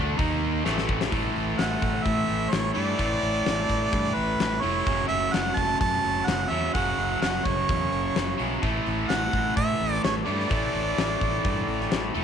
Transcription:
0.00 0.17 D2 medium
0.00 0.17 D3 medium
0.00 0.17 A3 medium
0.00 0.18 D4 loud
0.17 0.62 D#2 medium
0.17 0.64 D#3 medium
0.17 0.64 A#3 loud
0.17 0.65 D#4 medium
0.17 kick loud
0.17 open hi-hat soft
0.65 1.09 A1 medium
0.65 1.10 A2 medium
0.65 1.11 E3 medium
0.65 1.12 A3 loud
0.65 snare medium
0.78 snare medium
0.89 kick medium
1.01 snare medium
1.11 1.29 A1 medium
1.11 2.74 A2 medium
1.11 2.75 E3 medium
1.11 2.74 A3 medium
1.11 kick loud
1.11 open hi-hat medium
1.36 1.53 A1 medium
1.36 open hi-hat soft
1.58 1.76 A1 medium
1.58 2.06 F#5 medium
1.58 snare medium
1.58 open hi-hat medium
1.82 1.99 A1 medium
1.82 kick medium
1.82 open hi-hat soft
2.04 2.23 A2 medium
2.04 2.52 E5 medium
2.04 kick medium
2.04 open hi-hat medium
2.29 2.47 A1 medium
2.29 open hi-hat medium
2.50 2.70 A1 medium
2.50 2.73 C#5 medium
2.50 snare loud
2.50 open hi-hat medium
2.73 2.93 G2 medium
2.73 2.97 A2 medium
2.73 2.98 E3 medium
2.73 3.00 A3 medium
2.73 4.15 D5 medium
2.73 open hi-hat soft
2.98 3.16 A1 medium
2.98 4.62 A2 medium
2.98 4.62 E3 medium
2.98 4.62 A3 medium
2.98 kick medium
2.98 open hi-hat medium
3.23 3.40 A1 medium
3.23 open hi-hat soft
3.46 3.63 A1 medium
3.46 snare loud
3.46 open hi-hat medium
3.70 3.87 A1 medium
3.70 kick medium
3.70 open hi-hat soft
3.92 4.10 G2 medium
3.92 kick loud
3.92 open hi-hat medium
4.14 4.34 A1 medium
4.14 4.62 B4 medium
4.14 open hi-hat soft
4.40 4.57 A1 medium
4.40 snare loud
4.40 open hi-hat medium
4.61 4.80 F1 medium
4.61 4.86 A2 soft
4.61 4.86 E3 medium
4.61 8.12 A3 medium
4.61 5.07 C#5 medium
4.61 open hi-hat soft
4.86 5.04 F#1 medium
4.86 6.49 F#2 medium
4.86 6.50 C#3 medium
4.86 6.49 F#3 medium
4.86 kick loud
4.86 open hi-hat medium
5.08 5.27 F#1 medium
5.08 5.34 E5 medium
5.08 open hi-hat soft
5.33 5.51 F#1 medium
5.33 5.58 F#5 medium
5.33 snare loud
5.33 open hi-hat medium
5.56 5.74 F#1 medium
5.56 5.80 A5 loud
5.56 kick medium
5.56 open hi-hat soft
5.80 5.98 F#2 medium
5.80 6.28 A5 loud
5.80 kick loud
5.80 open hi-hat medium
6.05 6.22 F#1 medium
6.05 open hi-hat soft
6.26 6.45 F#1 medium
6.26 6.51 F#5 loud
6.26 snare loud
6.26 open hi-hat medium
6.49 6.68 E2 medium
6.49 6.73 F#2 soft
6.49 6.74 C#3 medium
6.49 6.73 F#3 medium
6.49 6.73 E5 medium
6.49 open hi-hat medium
6.74 6.92 F#1 medium
6.74 8.38 F#2 medium
6.74 8.38 C#3 medium
6.74 8.37 F#3 medium
6.74 7.18 F#5 medium
6.74 kick loud
6.74 open hi-hat medium
6.98 7.15 F#1 medium
6.98 open hi-hat soft
7.21 7.38 F#1 medium
7.21 7.47 F#5 medium
7.21 snare medium
7.21 open hi-hat medium
7.45 7.63 F#1 medium
7.45 8.40 C#5 medium
7.45 kick medium
7.45 open hi-hat soft
7.69 7.86 E2 medium
7.69 kick loud
7.69 open hi-hat medium
7.92 8.09 F#1 medium
7.92 open hi-hat soft
8.16 8.33 F#1 medium
8.16 snare loud
8.16 open hi-hat medium
8.38 8.57 B1 medium
8.38 8.62 F#2 medium
8.38 8.61 C#3 medium
8.38 8.61 F#3 medium
8.38 open hi-hat soft
8.61 8.80 A1 medium
8.61 10.25 A2 medium
8.61 10.25 E3 medium
8.61 10.25 A3 medium
8.61 kick medium
8.61 open hi-hat medium
8.86 9.04 A1 medium
8.86 open hi-hat soft
9.09 9.27 A1 medium
9.09 9.53 F#5 medium
9.09 snare medium
9.09 open hi-hat medium
9.33 9.50 A1 medium
9.33 kick medium
9.33 open hi-hat medium
9.57 9.74 A2 medium
9.57 10.00 E5 medium
9.57 kick loud
9.57 open hi-hat medium
9.80 9.98 A1 medium
9.80 open hi-hat soft
9.93 snare soft
10.04 10.21 A1 medium
10.04 10.15 C#5 medium
10.04 snare loud
10.04 open hi-hat medium
10.25 10.45 G2 medium
10.25 10.48 A2 soft
10.25 10.49 E3 medium
10.25 10.50 A3 medium
10.25 12.10 D5 medium
10.25 open hi-hat soft
10.40 snare soft
10.49 10.68 A1 medium
10.49 12.13 A2 medium
10.49 12.14 E3 medium
10.49 12.14 A3 medium
10.49 kick loud
10.49 open hi-hat medium
10.75 10.92 A1 medium
10.75 open hi-hat medium
10.98 11.15 A1 medium
10.98 snare loud
10.98 open hi-hat medium
11.21 11.38 A1 medium
11.21 kick medium
11.21 open hi-hat medium
11.45 11.62 G2 medium
11.45 kick loud
11.45 open hi-hat medium
11.68 11.85 A1 medium
11.68 open hi-hat soft
11.81 snare soft
11.91 12.09 A1 medium
11.91 snare loud
11.91 open hi-hat medium
12.14 12.23 E1 medium
12.14 12.23 A2 medium
12.14 12.23 E3 medium
12.14 12.23 A3 medium
12.14 open hi-hat soft

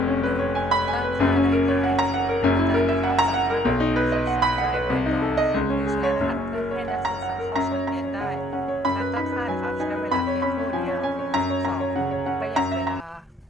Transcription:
0.00 1.16 F1 medium
0.00 1.16 F2 medium
0.08 0.34 C#4 medium
0.23 0.49 B4 medium
0.39 0.65 C#5 medium
0.55 0.81 G#5 medium
0.71 0.98 B5 loud
0.88 1.14 G#5 medium
1.04 1.20 B4 medium
1.19 2.40 F#1 loud
1.19 2.41 F#2 loud
1.37 1.62 C#4 medium
1.52 1.77 A#4 medium
1.68 1.93 C#5 medium
1.83 2.08 F#5 medium
1.99 2.23 A#5 loud
2.14 2.38 F#5 medium
2.29 2.44 A#4 medium
2.43 3.61 F#1 medium
2.43 3.61 F#2 loud
2.59 2.83 E4 medium
2.74 2.98 A#4 medium
2.88 3.13 E5 medium
3.03 3.28 F#5 medium
3.19 3.43 A#5 loud
3.34 3.59 F#5 loud
3.50 3.65 A#4 medium
3.65 4.87 B1 loud
3.80 4.05 D#4 medium
3.96 4.21 B4 medium
4.12 4.37 D#5 medium
4.27 4.52 F#5 medium
4.42 4.68 B5 loud
4.58 4.84 F#5 loud
4.74 4.90 B4 medium
4.90 5.52 C2 loud
5.06 5.32 D#4 medium
5.22 5.48 A4 medium
5.37 5.54 D#5 loud
5.54 6.19 C#2 medium
5.70 5.97 C#4 medium
5.87 6.14 G#4 medium
6.03 6.21 C#5 medium
6.20 7.51 F#1 medium
6.20 7.51 F#2 medium
6.37 6.65 C#4 medium
6.54 6.81 A#4 medium
6.71 6.98 C#5 medium
6.88 7.15 F#5 medium
7.05 7.32 A#5 medium
7.22 7.49 F#5 medium
7.39 7.55 A#4 medium
7.56 8.81 F#2 medium
7.56 7.81 A#5 medium
7.71 7.98 C#5 medium
7.87 8.40 C#4 medium
7.87 8.14 A#5 medium
8.04 8.30 C#5 medium
8.21 8.72 C#3 medium
8.21 8.46 F#5 medium
8.37 8.62 C#5 medium
8.53 8.85 C#4 medium
8.53 8.78 F#5 medium
8.68 8.85 C#5 medium
8.85 10.07 F#2 medium
8.85 9.10 B5 medium
9.00 9.26 B4 medium
9.16 9.67 D#4 medium
9.16 9.42 B5 medium
9.32 9.57 B4 medium
9.48 9.99 F#3 medium
9.48 9.73 G#5 medium
9.64 9.89 B4 medium
9.80 10.11 D#4 medium
9.80 10.05 G#5 medium
9.96 10.11 B4 medium
10.11 11.30 F2 medium
10.11 10.36 B5 medium
10.27 10.52 C#5 medium
10.42 10.91 C#4 medium
10.42 10.67 B5 medium
10.58 10.82 C#5 medium
10.73 11.22 F3 medium
10.73 10.97 G#5 medium
10.88 11.12 C#5 medium
11.03 11.34 C#4 medium
11.03 11.28 G#5 medium
11.19 11.34 C#5 medium
11.34 12.54 F#2 medium
11.34 11.59 A#5 loud
11.50 11.74 C#5 medium
11.65 12.14 C#4 medium
11.65 11.90 A#5 medium
11.80 12.05 C#5 medium
11.96 12.45 C#3 medium
11.96 12.20 F#5 medium
12.11 12.36 C#5 medium
12.26 12.57 C#4 medium
12.26 12.51 F#5 medium
12.41 12.56 C#5 medium
12.56 13.00 F#2 medium
12.56 12.81 A#5 loud
12.72 12.96 E5 medium
12.87 13.00 A#5 medium

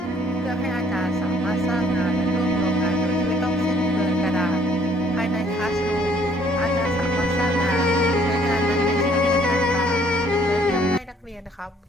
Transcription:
0.05 5.51 F#2 soft
0.05 5.45 B3 soft
0.05 5.46 B3 soft
0.05 5.48 D#4 medium
5.49 10.69 F2 soft
5.49 10.66 B3 soft
5.49 10.65 C#4 soft
5.49 6.40 G#4 medium
6.41 6.87 C#5 medium
6.85 7.73 B4 medium
7.72 8.15 A#4 medium
8.13 9.02 G#4 medium
9.00 9.45 C#5 medium
9.44 9.88 B4 medium
9.87 10.28 A#4 medium
10.30 10.72 G#4 medium
10.69 10.98 F#2 medium
10.69 10.98 A#3 medium
10.69 10.98 C#4 medium
10.69 10.98 F#4 medium

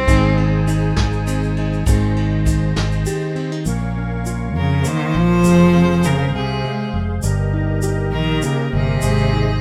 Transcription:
0.00 0.54 C4 loud
0.07 0.93 G#1 loud
0.07 0.96 G#2 medium
0.07 1.87 D#3 medium
0.07 0.36 C4 medium
0.07 1.85 D#4 medium
0.07 0.67 D#4 medium
0.07 1.85 G#4 medium
0.07 1.84 G#4 medium
0.07 1.85 C5 medium
0.07 1.85 G#5 medium
0.07 kick medium
0.07 ride medium
0.07 shaker medium
0.37 1.26 C4 medium
0.37 ride medium
0.67 1.57 D#4 medium
0.67 ride medium
0.67 shaker medium
0.96 1.82 G#1 loud
0.96 muted nylon-string guitar stroke medium
0.96 kick medium
0.96 snare medium
0.96 ride medium
1.12 shaker soft
1.27 1.83 C4 medium
1.27 ride medium
1.27 shaker medium
1.43 shaker soft
1.57 1.84 D#4 medium
1.57 ride medium
1.73 shaker soft
1.86 2.72 G#1 medium
1.86 2.74 G#2 medium
1.86 3.66 D#3 medium
1.86 3.64 G#3 medium
1.86 3.34 C4 medium
1.86 2.46 D#4 medium
1.86 3.06 G#4 medium
1.86 3.64 C5 medium
1.86 3.64 D#5 medium
1.86 3.64 C6 medium
1.86 kick loud
1.86 ride medium
1.86 shaker loud
2.16 ride medium
2.46 3.35 D#4 medium
2.46 kick medium
2.46 ride medium
2.46 shaker medium
2.76 3.05 G#1 medium
2.76 muted nylon-string guitar stroke medium
2.76 snare loud
2.76 ride medium
2.76 shaker soft
2.92 shaker soft
3.06 3.62 G4 medium
3.06 ride medium
3.06 shaker loud
3.35 3.52 C4 medium
3.35 ride medium
3.52 3.66 D#4 medium
3.66 4.55 A#1 medium
3.66 4.55 A#2 medium
3.66 5.43 A#4 medium
3.66 5.43 C#5 medium
3.66 7.20 F5 medium
3.66 5.43 C#6 medium
3.66 shaker medium
3.97 5.42 C#4 medium
4.26 6.04 F4 medium
4.26 shaker medium
4.55 4.83 F2 loud
4.55 4.88 C#3 medium
4.55 4.89 A#4 medium
4.55 muted nylon-string guitar stroke medium
4.85 5.18 D#3 loud
4.85 5.41 A#3 medium
4.85 5.16 C5 medium
4.85 shaker loud
5.15 5.43 A#1 medium
5.15 6.06 F3 loud
5.15 6.06 C5 loud
5.44 6.34 F1 medium
5.44 6.32 F2 medium
5.44 7.22 G#4 medium
5.44 7.22 C5 medium
5.44 7.22 C6 medium
5.44 shaker loud
5.75 7.24 C4 medium
6.03 6.34 C#3 loud
6.03 7.19 G#4 medium
6.03 6.34 A#4 medium
6.03 shaker loud
6.33 6.62 C2 loud
6.33 6.97 C3 medium
6.33 6.97 G#4 medium
6.33 muted nylon-string guitar stroke medium
6.65 7.24 G#3 medium
6.94 7.22 F1 loud
7.23 8.13 G1 loud
7.23 8.11 G2 medium
7.23 9.00 G4 medium
7.23 9.00 A#4 medium
7.23 9.61 D#5 medium
7.23 9.00 A#5 medium
7.23 shaker loud
7.53 8.98 D#4 medium
7.82 8.98 G4 medium
7.82 shaker loud
8.12 8.41 A#1 loud
8.12 8.44 D#3 medium
8.12 8.44 A#4 medium
8.12 muted nylon-string guitar stroke medium
8.42 8.72 C#3 medium
8.42 8.99 A#3 medium
8.42 8.73 A#4 medium
8.42 shaker loud
8.73 9.01 G1 medium
8.73 9.61 C3 loud
8.73 9.61 G#4 medium
9.01 9.61 G#1 loud
9.01 9.61 G#2 medium
9.01 9.61 G#4 medium
9.01 9.61 C5 medium
9.01 9.61 C6 medium
9.01 shaker medium
9.17 shaker soft
9.33 9.61 D#4 medium

